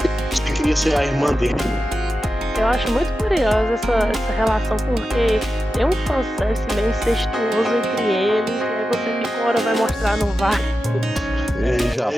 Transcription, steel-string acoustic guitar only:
0, 0, Header, 1, 2, 480
1, 0, Start_track
1, 0, Tempo, 637620
1, 1685, Time_signature, 4, 2, 24, 8
1, 8982, End_track
2, 0, Start_track
2, 0, Title_t, "Steel-string acoustic guitar"
2, 0, Program_c, 0, 25
2, 138, Note_on_c, 0, 60, 63
2, 238, Note_off_c, 0, 60, 0
2, 243, Note_on_c, 0, 63, 70
2, 371, Note_off_c, 0, 63, 0
2, 617, Note_on_c, 0, 63, 63
2, 943, Note_off_c, 0, 63, 0
2, 1440, Note_on_c, 0, 65, 65
2, 1570, Note_off_c, 0, 65, 0
2, 1815, Note_on_c, 0, 63, 60
2, 1917, Note_off_c, 0, 63, 0
2, 2054, Note_on_c, 0, 60, 62
2, 2157, Note_off_c, 0, 60, 0
2, 2161, Note_on_c, 0, 63, 67
2, 2291, Note_off_c, 0, 63, 0
2, 2535, Note_on_c, 0, 60, 74
2, 2637, Note_off_c, 0, 60, 0
2, 2881, Note_on_c, 0, 58, 67
2, 3111, Note_off_c, 0, 58, 0
2, 3121, Note_on_c, 0, 60, 68
2, 3251, Note_off_c, 0, 60, 0
2, 3362, Note_on_c, 0, 63, 65
2, 3491, Note_off_c, 0, 63, 0
2, 3739, Note_on_c, 0, 63, 72
2, 3840, Note_off_c, 0, 63, 0
2, 3977, Note_on_c, 0, 60, 66
2, 4078, Note_off_c, 0, 60, 0
2, 4081, Note_on_c, 0, 63, 70
2, 4211, Note_off_c, 0, 63, 0
2, 4454, Note_on_c, 0, 63, 66
2, 4782, Note_off_c, 0, 63, 0
2, 5282, Note_on_c, 0, 65, 65
2, 5411, Note_off_c, 0, 65, 0
2, 5658, Note_on_c, 0, 63, 63
2, 5760, Note_off_c, 0, 63, 0
2, 5897, Note_on_c, 0, 60, 61
2, 5999, Note_off_c, 0, 60, 0
2, 6002, Note_on_c, 0, 63, 73
2, 6132, Note_off_c, 0, 63, 0
2, 6377, Note_on_c, 0, 60, 79
2, 6479, Note_off_c, 0, 60, 0
2, 6722, Note_on_c, 0, 58, 73
2, 6952, Note_off_c, 0, 58, 0
2, 6962, Note_on_c, 0, 60, 77
2, 7092, Note_off_c, 0, 60, 0
2, 7202, Note_on_c, 0, 63, 69
2, 7332, Note_off_c, 0, 63, 0
2, 7577, Note_on_c, 0, 63, 71
2, 7679, Note_off_c, 0, 63, 0
2, 7819, Note_on_c, 0, 61, 72
2, 7919, Note_off_c, 0, 61, 0
2, 7922, Note_on_c, 0, 63, 77
2, 8051, Note_off_c, 0, 63, 0
2, 8301, Note_on_c, 0, 63, 67
2, 8625, Note_off_c, 0, 63, 0
2, 8982, End_track
0, 0, End_of_file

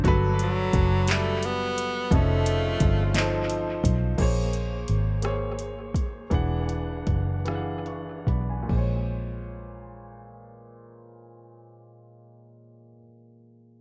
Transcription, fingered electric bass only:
0, 0, Header, 1, 2, 480
1, 0, Start_track
1, 0, Tempo, 690449
1, 32, Time_signature, 6, 3, 24, 8
1, 3392, Tempo, 716846
1, 4352, Tempo, 754717
1, 4832, Tempo, 813008
1, 5792, Tempo, 862069
1, 8637, End_track
2, 0, Start_track
2, 0, Title_t, "Fingered electric bass"
2, 0, Program_c, 0, 33
2, 36, Note_on_c, 0, 31, 117
2, 485, Note_off_c, 0, 31, 0
2, 515, Note_on_c, 0, 30, 108
2, 1444, Note_off_c, 0, 30, 0
2, 1474, Note_on_c, 0, 29, 122
2, 1924, Note_off_c, 0, 29, 0
2, 1954, Note_on_c, 0, 31, 104
2, 2643, Note_off_c, 0, 31, 0
2, 2673, Note_on_c, 0, 35, 94
2, 2887, Note_off_c, 0, 35, 0
2, 2914, Note_on_c, 0, 34, 88
2, 3366, Note_off_c, 0, 34, 0
2, 3401, Note_on_c, 0, 32, 87
2, 4329, Note_off_c, 0, 32, 0
2, 4355, Note_on_c, 0, 28, 93
2, 4808, Note_off_c, 0, 28, 0
2, 4837, Note_on_c, 0, 30, 77
2, 5521, Note_off_c, 0, 30, 0
2, 5545, Note_on_c, 0, 35, 63
2, 5770, Note_off_c, 0, 35, 0
2, 5797, Note_on_c, 0, 34, 74
2, 8166, Note_off_c, 0, 34, 0
2, 8637, End_track
0, 0, End_of_file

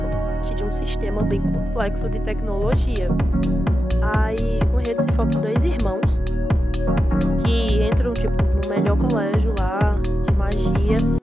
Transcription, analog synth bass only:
0, 0, Header, 1, 2, 480
1, 0, Start_track
1, 0, Key_signature, -6, "minor"
1, 0, Tempo, 472441
1, 845, Time_signature, 4, 2, 24, 8
1, 11363, End_track
2, 0, Start_track
2, 0, Title_t, "Analog synth bass"
2, 0, Program_c, 0, 38
2, 0, Note_on_c, 0, 27, 85
2, 2744, Note_off_c, 0, 27, 0
2, 2766, Note_on_c, 0, 27, 95
2, 3669, Note_off_c, 0, 27, 0
2, 3965, Note_on_c, 0, 34, 92
2, 4134, Note_off_c, 0, 34, 0
2, 4206, Note_on_c, 0, 34, 78
2, 4374, Note_off_c, 0, 34, 0
2, 4445, Note_on_c, 0, 27, 97
2, 4747, Note_off_c, 0, 27, 0
2, 4819, Note_on_c, 0, 37, 84
2, 4890, Note_off_c, 0, 37, 0
2, 5885, Note_on_c, 0, 32, 80
2, 5974, Note_off_c, 0, 32, 0
2, 6126, Note_on_c, 0, 27, 98
2, 6214, Note_off_c, 0, 27, 0
2, 6259, Note_on_c, 0, 27, 88
2, 6549, Note_off_c, 0, 27, 0
2, 6606, Note_on_c, 0, 27, 96
2, 7509, Note_off_c, 0, 27, 0
2, 7804, Note_on_c, 0, 34, 88
2, 7973, Note_off_c, 0, 34, 0
2, 8046, Note_on_c, 0, 34, 78
2, 8214, Note_off_c, 0, 34, 0
2, 8285, Note_on_c, 0, 27, 94
2, 8587, Note_off_c, 0, 27, 0
2, 8659, Note_on_c, 0, 37, 85
2, 8730, Note_off_c, 0, 37, 0
2, 9725, Note_on_c, 0, 32, 76
2, 9814, Note_off_c, 0, 32, 0
2, 9965, Note_on_c, 0, 27, 97
2, 10054, Note_off_c, 0, 27, 0
2, 10099, Note_on_c, 0, 27, 90
2, 10389, Note_off_c, 0, 27, 0
2, 10444, Note_on_c, 0, 27, 97
2, 11348, Note_off_c, 0, 27, 0
2, 11363, End_track
0, 0, End_of_file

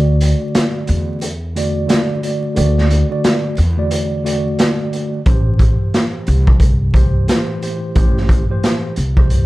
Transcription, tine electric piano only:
0, 0, Header, 1, 2, 480
1, 0, Start_track
1, 0, Tempo, 674157
1, 1826, Time_signature, 4, 2, 24, 8
1, 6735, End_track
2, 0, Start_track
2, 0, Title_t, "Tine electric piano"
2, 0, Program_c, 0, 4
2, 0, Note_on_c, 0, 50, 101
2, 0, Note_on_c, 0, 57, 91
2, 0, Note_on_c, 0, 66, 91
2, 0, Note_on_c, 0, 74, 94
2, 904, Note_off_c, 0, 50, 0
2, 907, Note_off_c, 0, 57, 0
2, 910, Note_off_c, 0, 66, 0
2, 913, Note_off_c, 0, 74, 0
2, 1103, Note_on_c, 0, 50, 94
2, 1109, Note_on_c, 0, 57, 85
2, 1115, Note_on_c, 0, 66, 85
2, 1122, Note_on_c, 0, 74, 103
2, 1316, Note_off_c, 0, 50, 0
2, 1323, Note_off_c, 0, 57, 0
2, 1324, Note_on_c, 0, 50, 78
2, 1328, Note_off_c, 0, 66, 0
2, 1331, Note_on_c, 0, 57, 68
2, 1334, Note_off_c, 0, 74, 0
2, 1337, Note_on_c, 0, 66, 69
2, 1343, Note_on_c, 0, 74, 85
2, 1560, Note_off_c, 0, 50, 0
2, 1563, Note_off_c, 0, 57, 0
2, 1566, Note_off_c, 0, 66, 0
2, 1569, Note_off_c, 0, 74, 0
2, 1583, Note_on_c, 0, 50, 68
2, 1589, Note_on_c, 0, 57, 66
2, 1596, Note_on_c, 0, 66, 67
2, 1602, Note_on_c, 0, 74, 86
2, 1804, Note_off_c, 0, 50, 0
2, 1810, Note_off_c, 0, 57, 0
2, 1812, Note_on_c, 0, 50, 93
2, 1815, Note_off_c, 0, 66, 0
2, 1818, Note_on_c, 0, 57, 81
2, 1819, Note_off_c, 0, 74, 0
2, 1825, Note_on_c, 0, 66, 92
2, 1831, Note_on_c, 0, 74, 103
2, 2168, Note_off_c, 0, 50, 0
2, 2171, Note_off_c, 0, 57, 0
2, 2175, Note_off_c, 0, 66, 0
2, 2178, Note_off_c, 0, 74, 0
2, 2203, Note_on_c, 0, 50, 91
2, 2209, Note_on_c, 0, 57, 77
2, 2215, Note_on_c, 0, 66, 87
2, 2221, Note_on_c, 0, 74, 107
2, 2520, Note_off_c, 0, 50, 0
2, 2523, Note_off_c, 0, 57, 0
2, 2526, Note_off_c, 0, 66, 0
2, 2529, Note_off_c, 0, 74, 0
2, 2678, Note_on_c, 0, 50, 86
2, 2685, Note_on_c, 0, 57, 81
2, 2691, Note_on_c, 0, 66, 78
2, 2697, Note_on_c, 0, 74, 106
2, 2997, Note_off_c, 0, 50, 0
2, 3001, Note_off_c, 0, 57, 0
2, 3004, Note_off_c, 0, 66, 0
2, 3007, Note_off_c, 0, 74, 0
2, 3013, Note_on_c, 0, 50, 84
2, 3019, Note_on_c, 0, 57, 84
2, 3026, Note_on_c, 0, 66, 88
2, 3031, Note_on_c, 0, 74, 96
2, 3693, Note_off_c, 0, 50, 0
2, 3696, Note_off_c, 0, 57, 0
2, 3699, Note_off_c, 0, 66, 0
2, 3702, Note_off_c, 0, 74, 0
2, 3738, Note_on_c, 0, 45, 83
2, 3744, Note_on_c, 0, 52, 87
2, 3750, Note_on_c, 0, 67, 89
2, 3756, Note_on_c, 0, 72, 102
2, 4742, Note_off_c, 0, 45, 0
2, 4745, Note_off_c, 0, 52, 0
2, 4748, Note_off_c, 0, 67, 0
2, 4751, Note_off_c, 0, 72, 0
2, 4928, Note_on_c, 0, 45, 90
2, 4935, Note_on_c, 0, 52, 81
2, 4941, Note_on_c, 0, 67, 85
2, 4947, Note_on_c, 0, 72, 101
2, 5162, Note_off_c, 0, 45, 0
2, 5165, Note_off_c, 0, 52, 0
2, 5168, Note_off_c, 0, 67, 0
2, 5171, Note_off_c, 0, 72, 0
2, 5173, Note_on_c, 0, 45, 77
2, 5179, Note_on_c, 0, 52, 73
2, 5185, Note_on_c, 0, 67, 71
2, 5191, Note_on_c, 0, 72, 88
2, 5404, Note_off_c, 0, 45, 0
2, 5407, Note_off_c, 0, 52, 0
2, 5410, Note_off_c, 0, 67, 0
2, 5413, Note_off_c, 0, 72, 0
2, 5419, Note_on_c, 0, 45, 73
2, 5425, Note_on_c, 0, 52, 66
2, 5431, Note_on_c, 0, 67, 70
2, 5437, Note_on_c, 0, 72, 81
2, 5645, Note_off_c, 0, 45, 0
2, 5650, Note_off_c, 0, 52, 0
2, 5653, Note_off_c, 0, 67, 0
2, 5654, Note_on_c, 0, 45, 103
2, 5656, Note_off_c, 0, 72, 0
2, 5660, Note_on_c, 0, 52, 83
2, 5666, Note_on_c, 0, 67, 97
2, 5673, Note_on_c, 0, 72, 105
2, 6009, Note_off_c, 0, 45, 0
2, 6012, Note_off_c, 0, 52, 0
2, 6015, Note_off_c, 0, 67, 0
2, 6018, Note_off_c, 0, 72, 0
2, 6042, Note_on_c, 0, 45, 92
2, 6048, Note_on_c, 0, 52, 84
2, 6054, Note_on_c, 0, 67, 85
2, 6061, Note_on_c, 0, 72, 104
2, 6359, Note_off_c, 0, 45, 0
2, 6362, Note_off_c, 0, 52, 0
2, 6365, Note_off_c, 0, 67, 0
2, 6369, Note_off_c, 0, 72, 0
2, 6518, Note_on_c, 0, 45, 97
2, 6524, Note_on_c, 0, 52, 83
2, 6531, Note_on_c, 0, 67, 77
2, 6537, Note_on_c, 0, 72, 104
2, 6735, Note_off_c, 0, 45, 0
2, 6735, Note_off_c, 0, 52, 0
2, 6735, Note_off_c, 0, 67, 0
2, 6735, Note_off_c, 0, 72, 0
2, 6735, End_track
0, 0, End_of_file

